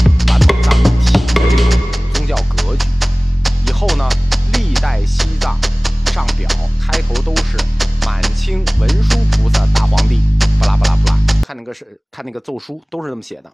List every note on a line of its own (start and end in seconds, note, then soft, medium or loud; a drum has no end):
0.00 1.79 A#1 medium
0.06 kick loud
0.20 shaker soft
0.28 open hi-hat medium
0.41 kick medium
0.41 shaker medium
0.49 cross-stick loud
0.63 shaker soft
0.71 cross-stick medium
0.71 open hi-hat medium
0.85 low bongo soft
0.85 shaker medium
1.06 shaker soft
1.14 kick medium
1.14 open hi-hat medium
1.14 low bongo medium
1.28 shaker medium
1.36 cross-stick medium
1.36 open hi-hat soft
1.50 shaker soft
1.58 open hi-hat medium
1.71 shaker medium
1.79 5.26 F1 medium
1.93 shaker soft
2.15 shaker medium
2.37 shaker soft
2.58 shaker medium
2.80 shaker soft
3.01 shaker medium
3.45 shaker medium
3.67 shaker soft
3.89 shaker medium
4.10 shaker soft
4.32 shaker medium
4.54 shaker soft
4.76 shaker medium
5.19 shaker soft
5.28 8.74 D#1 medium
5.41 shaker soft
5.63 shaker medium
5.85 shaker soft
6.06 shaker medium
6.28 shaker soft
6.50 shaker soft
6.93 shaker medium
7.15 shaker soft
7.37 shaker soft
7.59 shaker soft
7.80 shaker soft
8.02 shaker soft
8.23 shaker soft
8.67 shaker soft
8.76 11.43 G#1 medium
8.89 shaker soft
9.11 shaker soft
9.32 shaker soft
9.54 shaker soft
9.76 shaker soft
9.98 shaker soft
10.41 shaker soft
10.63 shaker soft
10.84 shaker soft
11.07 shaker soft
11.28 shaker soft